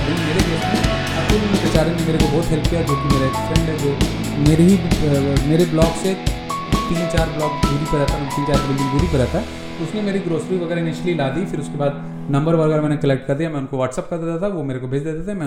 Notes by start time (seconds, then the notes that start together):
Already playing: A1 A2 E3 A3 C4 E4 A4 A5
0.17 A1 C4 E4 A4, ride
0.39 A1 A2 E3 A3 C4 E4 A4, kick, snare, clap, ride
0.61 A1 A3 C4 E4 A4 F#5, ride
0.74 snare
0.83 F#1 F#2 C#3 E5, kick, ride
0.87 F#3 A3 C#4 F#4 A4
1.07 F#1 A3 C#4 A4, ride
1.29 F#1 F#3 A3 C#4 F#4 A4, kick, snare, clap
1.53 A1 F#3 A3 C#4 F#4, snare
1.65 snare
1.75 B1 B2 E3 B3 E4 F#4, kick, closed hi-hat
1.97 B1 E4 F#4, closed hi-hat
2.01 B3
2.20 B1 E3 B3 E4 G#5, kick, snare, closed hi-hat
2.24 F#4
2.42 B1, closed hi-hat
2.64 E1 E2 B2 E3 G#3 B3 E4, kick, closed hi-hat
2.86 C#2 B3 E4 C#6, closed hi-hat
2.90 E3 G#3
3.10 E1 E3 G#3 B3 E4 C#6, kick, snare, closed hi-hat
3.32 G#1 E3 G#3 B3 E4 E5 A5, closed hi-hat
3.55 A1 A2 E3 A3 C4, kick, closed hi-hat
3.59 E4
3.78 A1 A3 C4 E4, closed hi-hat
4.00 A1 E3 A3 C4 E4, kick, snare, closed hi-hat
4.24 A1, closed hi-hat
4.46 F#1 F#2 C#3 F#3 A3 C#4, kick, closed hi-hat
4.50 F#4
4.69 E1 F#3 A3 C#4 F#4, closed hi-hat
4.91 F#1 F#3 A3 C#4 F#4, kick, snare, closed hi-hat
5.12 F#1 F#3 A3 C#4 F#4, closed hi-hat
5.36 B2 E3 B3 E4 F#4, kick, closed hi-hat
5.59 B3 E4 F#4, closed hi-hat
5.81 E3 B3 E4 F#4 G#5, kick, snare, closed hi-hat
6.04 closed hi-hat
6.26 E2 B2 E3 G#3 B3 E4, kick, closed hi-hat
6.49 E3 G#3 B3 E4 C#6, closed hi-hat
6.71 E3 G#3 B3 E4 C#6, kick, snare, closed hi-hat
6.95 E3 G#3 B3 E4 E5, snare, closed hi-hat
7.17 A2 E3 A3 C4 E4, kick, closed hi-hat
7.39 C4 E4 B5, closed hi-hat
7.44 A3
7.62 E3 A3 C4 E6, kick, snare, closed hi-hat
7.66 E4
7.86 B5, closed hi-hat
8.08 F#2 C#3 F#3 A3 C#4 G#5, kick, closed hi-hat
8.13 F#4
8.28 A#5 B5, closed hi-hat
8.32 F#3 A3 C#4 F#4
8.54 F#3 A3 C#4 F#4 E6, kick, snare, closed hi-hat
8.77 F#3 A3 C#4 F#4 B5, snare, closed hi-hat
8.99 E2 B2 E3 G#3 B3 E4, kick, floor tom, open hi-hat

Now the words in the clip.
देंगे। मेरे केस में अतुल बेचारे ने मेरे को बहुत हेल्प किया, जो कि मेरा एक फ्रेंड है, जो मेरे ही, मेरे ब्लॉक से तीन चार ब्लॉक दूरी पर रहता है मतलब तीन चार बिल्डिंग दूरी पर रहता। है तो उसने मेरी ग्रोसरी वगैरह इनिशियली ला दी, फिर उसके बाद नंबर वगैरह मैंने कलेक्ट कर दिया, मैं उनको व्हाट्सअप कर देता था, वो मेरे को भेज देते थे, मैं